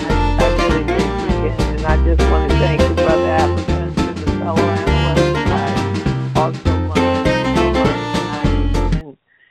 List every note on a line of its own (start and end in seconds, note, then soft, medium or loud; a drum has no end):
0.00 0.11 A4 medium
0.09 0.57 F1 medium
0.09 0.29 D3 medium
0.09 0.29 F3 soft
0.09 0.30 A#3 medium
0.09 0.37 D4 medium
0.09 0.30 D4 soft
0.09 0.38 D4 medium
0.09 0.30 A4 medium
0.09 0.40 A#4 medium
0.09 brush sweep soft
0.09 kick soft
0.09 snare soft
0.39 0.50 D3 medium
0.39 0.51 F3 medium
0.39 0.51 A#3 medium
0.39 0.56 D4 medium
0.39 0.51 D4 medium
0.39 0.57 F4 medium
0.39 0.51 A4 medium
0.39 0.57 C5 medium
0.39 kick soft
0.39 snare medium
0.39 hi-hat pedal medium
0.57 0.68 F4 medium
0.57 0.69 F4 medium
0.57 0.70 D5 loud
0.57 snare soft
0.68 1.17 A#1 medium
0.68 0.89 D3 medium
0.68 0.89 G3 medium
0.68 0.89 A#3 medium
0.68 0.78 A#3 medium
0.68 0.89 D4 medium
0.68 0.76 D4 medium
0.68 0.89 G4 medium
0.68 0.76 A#4 medium
0.68 brush sweep soft
0.68 kick soft
0.68 snare soft
0.88 1.31 G3 medium
0.88 1.44 A#3 medium
0.88 1.31 G4 medium
0.98 1.10 D3 medium
0.98 1.10 G3 medium
0.98 1.10 A#3 medium
0.98 1.10 D4 medium
0.98 1.10 G4 medium
0.98 kick soft
0.98 snare medium
0.98 hi-hat pedal medium
1.18 snare soft
1.29 1.54 A1 medium
1.29 1.49 D3 medium
1.29 1.44 F3 medium
1.29 1.49 G3 medium
1.29 1.49 A#3 medium
1.29 1.49 D4 medium
1.29 1.43 F4 medium
1.29 1.49 G4 medium
1.29 brush sweep soft
1.29 kick soft
1.29 snare soft
1.59 1.84 A#1 medium
1.59 1.70 D3 medium
1.59 1.70 G3 medium
1.59 1.70 A#3 medium
1.59 1.70 D4 medium
1.59 1.70 G4 medium
1.59 kick soft
1.59 snare medium
1.59 hi-hat pedal medium
1.77 snare soft
1.88 2.36 C2 medium
1.88 2.08 C3 medium
1.88 2.08 G3 medium
1.88 2.09 A#3 medium
1.88 2.09 E4 medium
1.88 2.09 G4 medium
1.88 brush sweep soft
1.88 kick soft
1.88 snare soft
2.19 2.30 C3 medium
2.19 2.30 G3 medium
2.19 2.48 G3 medium
2.19 2.30 A#3 medium
2.19 2.47 A#3 medium
2.19 2.30 E4 medium
2.19 2.30 G4 medium
2.19 2.47 G4 medium
2.19 kick soft
2.19 snare medium
2.19 hi-hat pedal medium
2.49 2.74 D2 medium
2.49 2.68 C3 medium
2.49 2.69 G3 soft
2.49 2.69 A#3 soft
2.49 2.77 A#3 medium
2.49 2.69 E4 medium
2.49 2.77 E4 medium
2.49 2.69 G4 medium
2.49 2.77 A#4 medium
2.49 brush sweep soft
2.49 kick soft
2.49 snare soft
2.78 3.04 E2 medium
2.78 2.89 C3 medium
2.78 2.90 G3 medium
2.78 2.90 A#3 medium
2.78 2.86 C4 medium
2.78 2.84 E4 medium
2.78 2.90 E4 medium
2.78 2.90 G4 medium
2.78 2.84 C5 medium
2.78 kick soft
2.78 snare medium
2.78 hi-hat pedal medium
2.97 3.52 C4 medium
2.97 3.53 F4 medium
2.97 3.52 C5 medium
2.97 snare soft
3.08 3.56 F2 medium
3.08 3.28 F3 medium
3.08 3.28 C4 medium
3.08 3.28 F4 medium
3.08 3.29 A4 medium
3.08 brush sweep soft
3.08 kick soft
3.08 snare soft
3.38 3.49 F3 medium
3.38 3.49 C4 medium
3.38 3.49 F4 medium
3.38 3.49 A4 medium
3.38 kick soft
3.38 snare medium
3.38 hi-hat pedal medium
3.56 snare soft
3.68 3.93 D#2 medium
3.68 3.88 F3 medium
3.68 3.88 C4 soft
3.68 3.88 F4 soft
3.68 3.88 A4 medium
3.68 brush sweep soft
3.68 kick soft
3.68 snare soft
3.97 4.23 F2 medium
3.97 4.08 F3 medium
3.97 4.09 C4 medium
3.97 4.09 F4 medium
3.97 4.09 A4 medium
3.97 kick soft
3.97 snare medium
3.97 hi-hat pedal medium
4.16 snare soft
4.26 4.75 G2 medium
4.26 4.47 D3 medium
4.26 4.47 F3 medium
4.26 4.47 A#3 medium
4.26 4.47 D4 medium
4.26 4.47 G4 medium
4.26 brush sweep soft
4.26 kick soft
4.26 snare soft
4.56 4.67 D3 medium
4.56 4.68 F3 medium
4.56 4.84 G3 medium
4.56 4.68 A#3 medium
4.56 4.85 A#3 medium
4.56 4.68 D4 medium
4.56 4.68 G4 medium
4.56 4.85 G4 medium
4.56 kick soft
4.56 snare medium
4.56 hi-hat pedal medium
4.75 snare soft
4.86 5.34 D2 medium
4.86 5.06 D3 soft
4.86 5.07 F3 medium
4.86 5.14 A#3 medium
4.86 5.07 A#3 medium
4.86 5.15 D4 medium
4.86 5.07 D4 medium
4.86 5.07 G4 medium
4.86 5.16 A#4 medium
4.86 brush sweep soft
4.86 kick soft
4.86 snare soft
5.15 5.27 D3 medium
5.15 5.27 F3 medium
5.15 5.27 A#3 medium
5.15 5.27 D4 medium
5.15 5.33 F4 medium
5.15 5.34 F4 medium
5.15 5.28 G4 medium
5.15 5.34 C5 medium
5.15 kick soft
5.15 snare medium
5.15 hi-hat pedal medium
5.35 5.46 A#3 medium
5.35 5.46 D4 medium
5.35 5.46 A#4 medium
5.45 5.94 G2 medium
5.45 5.66 C3 medium
5.45 5.66 G3 medium
5.45 6.02 G3 medium
5.45 5.66 A#3 medium
5.45 6.02 A#3 medium
5.45 5.66 E4 medium
5.45 5.66 G4 medium
5.45 6.02 G4 medium
5.45 brush sweep soft
5.45 kick soft
5.45 snare soft
5.56 snare soft
5.66 snare soft
5.75 5.87 C3 medium
5.75 5.87 G3 medium
5.75 5.87 A#3 medium
5.75 5.87 E4 medium
5.75 5.87 G4 medium
5.75 kick soft
5.75 snare medium
5.75 hi-hat pedal soft
5.94 snare soft
6.05 6.26 C3 medium
6.05 6.54 C3 medium
6.05 6.26 G3 medium
6.05 6.26 A#3 medium
6.05 6.26 E4 medium
6.05 6.26 G4 medium
6.05 brush sweep soft
6.05 kick soft
6.05 snare soft
6.35 6.47 C3 medium
6.35 6.47 G3 medium
6.35 6.47 A#3 medium
6.35 6.47 E4 medium
6.35 6.47 G4 medium
6.35 kick soft
6.35 snare medium
6.35 hi-hat pedal medium
6.53 snare soft
6.65 7.13 F2 medium
6.65 6.85 F3 medium
6.65 6.85 C4 medium
6.65 6.86 D#4 medium
6.65 6.86 A4 medium
6.65 brush sweep soft
6.65 kick soft
6.65 snare soft
6.95 7.06 F3 medium
6.95 7.07 C4 medium
6.95 7.24 C4 medium
6.95 7.06 D#4 medium
6.95 7.07 A4 medium
6.95 7.24 A4 medium
6.95 kick soft
6.95 snare medium
6.95 hi-hat pedal medium
7.14 snare soft
7.25 7.73 C2 medium
7.25 7.45 F3 medium
7.25 7.45 C4 medium
7.25 7.42 D#4 medium
7.25 7.45 D#4 medium
7.25 7.46 D#4 medium
7.25 7.45 A4 medium
7.25 7.45 C5 loud
7.25 brush sweep soft
7.25 kick soft
7.25 snare soft
7.44 7.54 C4 medium
7.44 7.55 A4 medium
7.55 7.66 F3 medium
7.55 7.72 A3 medium
7.55 7.73 A3 medium
7.55 7.66 C4 medium
7.55 7.67 D#4 medium
7.55 7.75 F4 medium
7.55 7.67 A4 medium
7.55 kick soft
7.55 snare medium
7.55 hi-hat pedal medium
7.73 7.84 C4 medium
7.73 7.85 C4 medium
7.73 7.84 A4 medium
7.73 snare soft
7.84 8.32 A#1 medium
7.84 8.04 D3 medium
7.84 8.05 F3 medium
7.84 8.05 A#3 medium
7.84 8.05 D4 medium
7.84 8.71 D4 medium
7.84 8.43 D4 medium
7.84 8.05 A4 medium
7.84 8.43 A#4 medium
7.84 brush sweep soft
7.84 kick soft
7.84 snare soft
8.13 8.25 D3 medium
8.13 8.25 F3 medium
8.13 8.25 A#3 medium
8.13 8.26 D4 medium
8.13 8.26 A4 medium
8.13 kick soft
8.13 snare medium
8.13 hi-hat pedal medium
8.32 snare soft
8.43 8.92 F1 medium
8.43 8.64 D3 medium
8.43 8.64 F3 soft
8.43 8.65 A#3 soft
8.43 8.71 C#4 medium
8.43 8.65 D4 medium
8.43 8.70 A4 medium
8.43 8.65 A4 medium
8.43 brush sweep soft
8.43 kick soft
8.43 snare soft
8.74 8.85 D3 medium
8.74 8.85 F3 medium
8.74 8.85 A#3 medium
8.74 8.86 D4 medium
8.74 8.86 A4 medium
8.74 hi-hat pedal medium
8.92 high tom medium